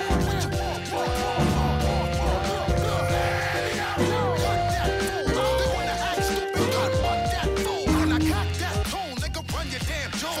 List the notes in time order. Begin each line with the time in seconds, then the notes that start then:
Already playing: G4
0.08 G1 G2 F3 B3 D4 F4 B4 D5, kick, closed hi-hat
0.51 F4 B4 D5
0.93 F4 B4 D5
0.97 B3, closed hi-hat
1.36 D2 B3 D4 F4 B4 D5, closed hi-hat
1.40 G2 F3, snare
1.80 F4 B4 D5
1.84 F3
2.22 F4 B4 D5, kick, closed hi-hat
2.28 G3, snare
2.67 G1 F3 F4 B4 D5, kick, closed hi-hat
3.10 F4 B4 D5
3.54 F4 B4 D5, closed hi-hat
3.96 G1 G2 F3 B3 D4 F4 B4 D5, closed hi-hat
4.00 B4, snare
4.38 F4 B4 D5
4.45 F5
4.83 F4 B4 D5, kick, closed hi-hat
4.87 G4
5.25 C2 C3 A#3 D#4 G4 A#4 D5, kick, closed hi-hat
5.32 C5
5.68 D#4 A#4 F5
5.74 F5
6.12 D#4 A#4 D5, closed hi-hat
6.17 G4
6.55 G2 A#3 D#4 G4 A#4 D5, closed hi-hat
6.59 C3 C5, snare
6.98 D#4 A#4 D5
7.04 F5
7.42 D#4 A#4 D5, kick, closed hi-hat
7.46 G4
7.85 F2 F3 C4 D#4 G4 G#4 D#5, kick, closed hi-hat
8.28 G4 G#4 D#5
8.70 G4 G#4 D#5, closed hi-hat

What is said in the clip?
What you want? Want? Want? Want? Want? Want? Want? No, cut that fool. They wanna act stupid, gun butt that fool. When I cock that tone, nigga, run your damn jaw.